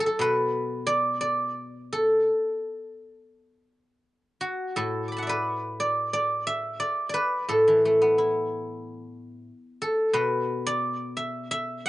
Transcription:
guzheng
Already playing: F#3 F#4
0.00 A4
0.06 A4
0.19 B2 B4
0.87 D5
1.21 D5
1.93 A4
4.41 F#4
4.76 A2 A4
5.08 B5 D6
5.17 F#5 A5
5.23 E5
5.27 B4 D5
5.80 D5
6.13 D5
6.47 E5
6.80 D5
7.09 D5
7.14 B4
7.49 A2 A4
7.68 E3
7.85 A3
8.02 B3
8.18 E4
9.82 A4
10.13 B2 B4
10.67 D5
11.17 E5
11.51 E5
11.86 F#5

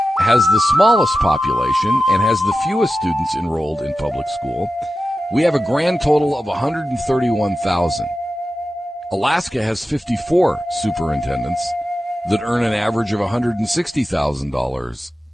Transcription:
flute
Already playing: G5
0.17 E6
0.57 D6
0.75 E6
0.96 C6
1.16 D6
1.27 D6
1.34 C6
2.52 G5
2.90 A5
3.70 D5
4.11 F5
4.97 G5
5.18 F5
5.42 E5
5.91 F5
6.19 G5
6.46 F5
10.02 F5

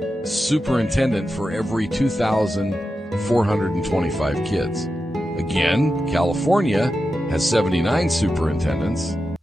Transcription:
nylon-string guitar
Already playing: E3 G#3 A3 B3
0.02 C#5
0.24 G#3 B4
0.67 E3 C#5
1.11 G#3
1.51 B3
1.91 G#3 B4
2.32 B3 D#5
2.72 G#3 C#5
3.12 G#2 B4
3.50 E3 A4
3.91 B3 G#4
4.14 E4
4.34 E3 F#4
4.75 B3
5.15 G#3 G#4
5.55 C#3 A4
5.95 E3
6.35 C#4
6.74 E3 G#4
6.93 A4
7.13 C#4 B4
7.52 E3 A4
7.71 F#4
7.90 E2 G#4
8.28 G#3 F#4
8.69 C#4 E4
9.09 G#3

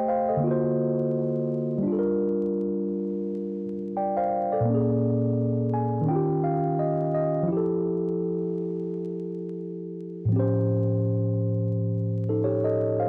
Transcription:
tine electric piano
Already playing: A3 G4 C5 D#5 G5
0.08 C5 F5
0.29 A4 D#5
0.37 D3 A#3
0.44 F4 F#4
0.51 C5
1.78 G3
1.83 D4
1.87 F4
1.92 A4
1.99 A#4
3.97 D5 G5
4.17 C5 F5
4.52 A4 D5
4.60 A#2
4.65 A#3
4.70 C#4
4.75 G#4
5.74 G#5
6.02 D#3
6.06 C#4 G5
6.11 F4
6.16 G4
6.44 F5
6.79 D#5
7.14 D#5
7.43 F3
7.48 E4
7.52 G4
7.57 A4
10.25 A2 F3
10.32 C4 G4
10.39 C#4 C5
12.29 D#4 A4
12.44 G4 C#5
12.64 A4 D#5
13.00 C5 F5

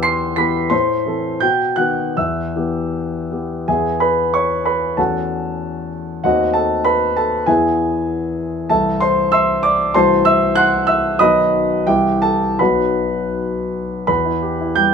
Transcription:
grand piano
Already playing: E2 E3 B3 G4 E5 E6
0.03 C6 C7
0.36 E3 B3 G4 B5 B6
0.70 A2 C5 C6
1.06 E3 C4 A4
1.40 B2 G5 G6
1.76 D#3 B3 F#4 F#5 F#6
2.17 E2 E5 E6
2.56 E3 B3 G4
3.31 E3 B3 G4
3.68 E2 E3 B3 E4 G#4 E5 G#5
4.00 B4 B5
4.34 C#5 C#6
4.65 B4 B5
4.97 E2 A3 C#4 F#4 A4 F#5 A5
6.24 D#2 A3 C4 F#4 D#5 F#5
6.54 A4 A5
6.85 B4 B5
7.17 A4 A5
7.46 E2 E3 B3 E4 G#4 E5 G#5
8.70 C2 E3 A3 E4 A4 E5 A5
9.00 C5 C6
9.32 E5 C6 E6
9.63 D5 D6
9.94 C2 E3 A3 F#4 C5 A5 C6
10.25 E5 E6
10.55 F#5 C6 F#6
10.87 E5 E6
11.19 B1 D#3 B3 F#4 D#5 B5 D#6
11.87 C2 E3 E4 G4 E5 G5
12.22 A4 A5
12.59 B1 F#3 B3 D#4 B4 F#5 B5
14.07 E2 B4 B5
14.25 E4
14.42 G4
14.61 E4
14.75 G3 G5 G6

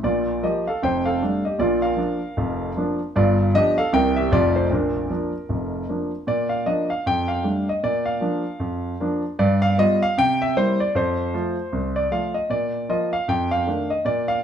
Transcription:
grand piano
0.03 A#1 A#2 F4 D5
0.43 F3 A#3 G4 D#5
0.67 A4 F5
0.83 F1 F2 C5 G5
1.06 A4 F5
1.22 G3 A3 D4
1.45 G4 D#5
1.58 A#1 A#2 F4 D5
1.82 A#4 F5
1.96 F3 A#3 D4
2.37 F1 F2
2.77 F3 A#3 D4
3.16 G1 G2 F4 D5
3.54 F3 B3 D4 G4 D#5
3.78 A4 F5
3.92 C2 C3 E3 A#3 C4 A#4 G5
4.16 G4 E5
4.31 F1 F2 F3 A3 C4 F4 D5
4.56 D#4 C5
4.71 A#1 A#2 D4 A#4
5.10 F3 A#3 D4
5.49 F1 F2
5.89 F3 A#3 D4
6.27 A#2 D5
6.49 F5
6.66 F3 A#3 D4 D#5
6.90 F5
7.06 F2 G5
7.28 F5
7.43 G3 A3 D4
7.69 D#5
7.83 A#2 D5
8.06 F5
8.21 F3 A#3 D4
8.60 F2
9.00 F3 A#3 D4
9.39 G2 D5
9.62 F5
9.78 G3 B3 F4 D#5
10.03 F5
10.18 C3 G5
10.42 E5
10.57 G3 A#3 E4 C5
10.80 D5
10.95 F2 C5
11.34 F3 A3 F4
11.72 C2
11.96 D5
12.11 F3 A3 F4 F5
12.34 D#5
12.50 A#2 D5
12.89 F3 A#3 F4 D#5
13.13 F5
13.28 F2 G5
13.51 F5
13.67 D#3 A3 D4
13.90 D#5
14.05 A#2 D5
14.28 F5

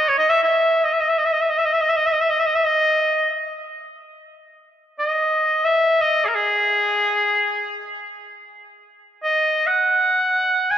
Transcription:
oboe
Already playing: D#5
0.09 C#5
0.18 D#5
0.30 E5
0.43 E5
0.84 D#5
0.93 E5
1.00 D#5
1.09 E5
1.18 D#5
1.25 E5
1.33 D#5
1.41 E5
1.49 D#5
1.58 E5
1.65 D#5
1.73 E5
1.81 D#5
1.89 E5
1.96 D#5
2.06 E5
2.12 D#5
2.20 E5
2.29 D#5
2.39 E5
2.46 D#5
2.55 E5
2.65 D#5
4.99 D#5
5.65 E5
6.01 D#5
6.25 G#4 A#4
6.35 G#4
9.24 D#5
9.67 F#5
10.71 G#5

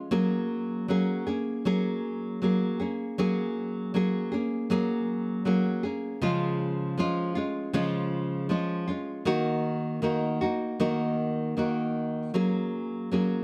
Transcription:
nylon-string guitar
Already playing: G#3 C#4 F4
0.11 F#3 A#3 C#4 G#4
0.88 F#3 A#3 C#4 G#4
1.27 A#3 C#4 G#4
1.65 F#3 A#3 C#4 G#4
2.42 F#3 A#3 C#4 G#4
2.80 A#3 C#4 G#4
3.18 F#3 A#3 C#4 G#4
3.94 F#3 A#3 C#4 G#4
4.32 A#3 C#4 G#4
4.70 F#3 A#3 C#4 G#4
5.45 F#3 A#3 C#4 G#4
5.83 A#3 C#4 G#4
6.21 C#3 F3 G#3 C#4 F4
6.98 F3 G#3 C#4 F4
7.35 G#3 C#4 F4
7.73 C#3 F3 G#3 C#4 F4
8.49 F3 G#3 C#4 F4
8.88 G#3 C#4 F4
9.25 D#3 A#3 D#4 F#4
10.02 D#3 A#3 D#4 F#4
10.41 A#3 D#4 F#4
10.80 D#3 A#3 D#4 F#4
11.57 D#3 A#3 D#4 F#4
12.34 F#3 A#3 C#4 G#4
13.12 F#3 A#3 C#4 G#4

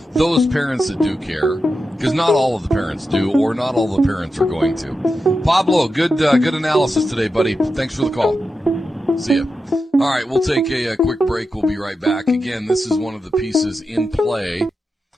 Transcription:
synth arpeggio sound
0.16 D#4
0.37 B3
0.79 F#4
1.00 D#4
1.43 F#4
1.64 D#4
2.07 D#4
2.28 G#4
2.71 E4
3.13 E4
3.34 C#4
3.77 E4
3.98 C#4
4.41 F#4
4.62 E4
5.05 E4
5.26 F#4
5.68 D#4
6.11 D#4
6.32 B3
6.75 F#4
6.96 D#4
7.39 F#4
7.60 D#4
8.03 D#4
8.24 G#4
8.66 E4
9.08 E4
9.30 C#4
9.72 E4
9.94 C#4
10.35 F#4
10.57 E4
10.99 E4
11.21 F#4
11.63 D#4
12.06 D#4
12.27 B3
12.70 F#4
12.91 D#4
13.33 F#4
13.55 D#4
13.97 D#4
14.19 G#4
14.61 E4

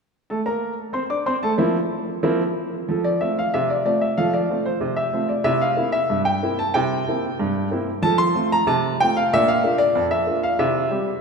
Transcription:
upright piano
0.30 A3 A4 A5
0.46 A#3 A#4 A#5
0.93 C4 C5 C6
1.10 D4 D5 D6
1.26 C4 C5 C6
1.43 A3 A4 A5
1.58 F3 A#3 C4 E4
2.23 F3 A#3 C4 E4
2.89 F3 A4
3.04 D5
3.21 A3 C4 F4 E5
3.39 F5
3.54 C3 E5
3.70 D5
3.85 A3 C4 F4 D5
4.01 E5
4.17 F3 A4 F5
4.34 D5
4.50 A3 C4 F4
4.66 C5
4.81 C3
4.96 E5
5.13 A3 C4 F4
5.29 D5
5.44 C3 E4 E5
5.61 F5
5.77 A#3 C4 E4
5.92 E5
6.10 G2
6.25 G5
6.43 A#3 C4 E4
6.59 A5
6.74 C3 E4 G5
7.08 A#3 C4 E4
7.39 G2
7.71 A#3 C4 E4
8.02 F3 A4 A5
8.18 C6
8.35 A3 C4 F4
8.52 A#5
8.67 C3 A5
9.00 A3 C4 F4 G5
9.17 F5
9.33 A#2 D4 E5
9.48 F5
9.64 A#3 D4 F4
9.78 D5
9.95 F2
10.11 E5
10.27 A#3 D4 F4
10.43 F5
10.59 C3 E4 E5
10.90 G3 C4 G4

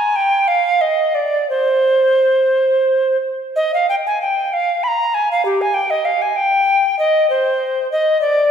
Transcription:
recorder
Already playing: G#5
0.16 G5
0.48 F5
0.81 D#5
1.15 D5
1.50 C5
3.56 D#5
3.74 F5
3.89 G5
4.07 G#5
4.22 G5
4.53 F5
4.83 B5
4.88 A#5
5.14 G#5
5.32 F5
5.45 G4
5.61 G#5
5.74 G5
5.90 D#5
6.05 F5
6.22 G#5
6.36 G5
6.99 D#5
7.30 C5
7.92 D#5
8.21 D5

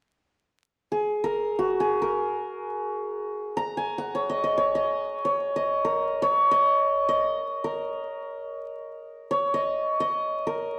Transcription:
santur
0.92 G#4
1.24 A#4
1.59 F#4
1.80 G#4
2.02 A#4
3.57 A#5
3.77 G#5
3.98 F#5
4.15 C#5
4.29 D#5
4.44 D#5
4.58 C#5
4.75 D#5
5.25 C#5
5.56 D#5
5.85 A#4
6.22 C#5
6.51 D#5
7.09 D#5
7.64 A#4
9.31 C#5
9.54 D#5
10.00 D#5
10.47 A#4

